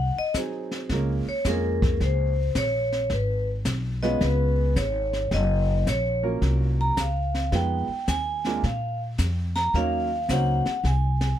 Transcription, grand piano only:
0.36 F#3 C4 D#4 G#4
0.91 G#3 A#3 C#4 F4 A#4
1.46 G#3 A#3 C#4 F4 G#4
4.03 G#3 B3 C#4 F4 B4
6.23 F#3 A#3 C#4 F4 A#4
7.52 G#3 B3 D#4 F4 B4
8.46 G#3 A#3 D4 F4 A#4
9.75 F#3 A#3 C#4 D#4 A#4
10.30 F#3 A#3 C#4 D#4 C5

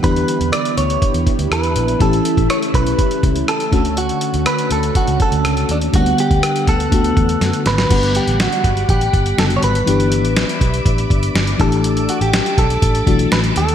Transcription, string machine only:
Already playing: D3 G3
0.04 B3 E4
2.00 C#3 A3
3.72 D3 A3 C#4 F#4
5.93 D3 G3 B3 F#5
6.92 D3 A3
7.90 G3 D5 F#5 B5
9.86 B4 D5 E5 D6
11.59 A4 E5

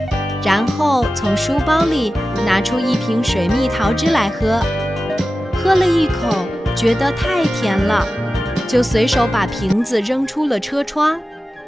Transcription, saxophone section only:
0.11 B3 G4 D5
1.02 G#3 F4 C5
2.16 A#3 F4 D5
3.49 C4 G4 D#5
4.62 G3 D4 B4
5.54 F3 C4 G#4
6.67 F3 D4 A#4
9.12 F3 D4 C5

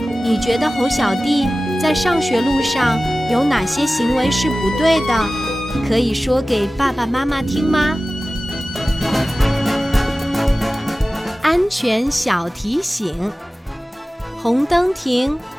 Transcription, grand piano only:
Already playing: F#2 A#3 C#4 F#4 F#5
0.10 A#3
0.31 C#4
0.53 A#3
0.75 C#4
0.97 A#3
1.20 C#4
1.43 F#2
1.66 F#4
1.89 A#4
2.13 F#4
2.36 C#4
2.59 A#4
2.82 D#2
3.05 F#4
3.30 A#4
3.53 F#4
3.77 D#4
4.00 A#4
4.23 B1
4.48 G#4
4.73 B4
4.96 G#4
5.22 D#4
5.47 B4
5.74 C#2
6.00 G#4
6.29 B4
6.56 G#4
6.85 F4
7.13 B4
7.40 F#1
7.46 C#2
7.51 F#3
7.56 A#3
7.62 C#4
7.67 F#4

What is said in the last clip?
你觉得猴小弟在上学路上有哪些行为是不对的？可以说给爸爸妈妈听吗？安全小提醒：红灯停，